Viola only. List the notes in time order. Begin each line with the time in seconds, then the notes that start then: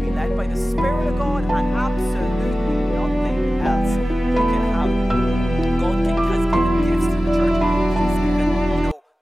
0.08 A#3
0.79 B3
1.51 B3
2.21 A3
2.93 D4
3.28 C4
3.65 B3
5.11 B3
5.83 E4
7.25 E4
7.63 D4
7.98 D4